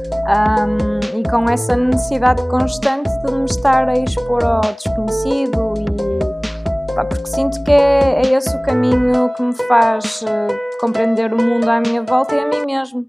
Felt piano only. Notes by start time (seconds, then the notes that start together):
0.12 E5
0.57 B4
0.80 C5
1.25 E5
1.48 A4
1.71 B4
1.92 E5
2.37 B4
2.60 D#5
3.05 E5
3.28 B4
3.73 E5
4.17 B4
4.41 D#5
4.86 E5
5.07 A4
5.31 B4
5.54 E5
5.99 C5
6.21 D#5
6.66 E5
6.89 C5
7.33 E5
7.78 B4
8.02 C5
8.47 E5
8.69 A4
8.93 B4
9.14 E5
9.59 B4
9.82 D#5
10.27 E5
10.49 B4
10.95 E5
11.38 B4
11.62 D#5
12.08 E5
12.29 A4
12.52 B4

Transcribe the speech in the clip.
Um, e com essa necessidade constante de me estar a expor ao desconhecido e, porque sinto que é, é esse o caminho que me faz uh, compreender o mundo à minha volta e a mim mesmo.